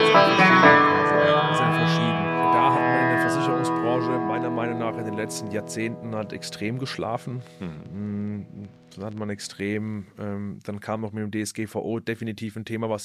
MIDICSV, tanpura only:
0, 0, Header, 1, 2, 480
1, 0, Start_track
1, 0, Tempo, 483871
1, 621, Time_signature, 5, 2, 24, 8
1, 10383, End_track
2, 0, Start_track
2, 0, Title_t, "Tanpura"
2, 0, Program_c, 0, 104
2, 0, Note_on_c, 0, 40, 68
2, 0, Note_on_c, 0, 47, 68
2, 0, Note_on_c, 0, 52, 71
2, 258, Note_off_c, 0, 52, 0
2, 258, Note_on_c, 0, 52, 66
2, 615, Note_off_c, 0, 47, 0
2, 615, Note_on_c, 0, 47, 62
2, 1122, Note_off_c, 0, 52, 0
2, 1122, Note_on_c, 0, 52, 63
2, 1623, Note_off_c, 0, 52, 0
2, 1623, Note_on_c, 0, 52, 59
2, 2118, Note_off_c, 0, 40, 0
2, 2122, Note_on_c, 0, 40, 73
2, 2619, Note_off_c, 0, 47, 0
2, 2619, Note_on_c, 0, 47, 70
2, 8715, Note_off_c, 0, 52, 0
2, 9215, Note_off_c, 0, 40, 0
2, 9712, Note_off_c, 0, 47, 0
2, 10383, End_track
0, 0, End_of_file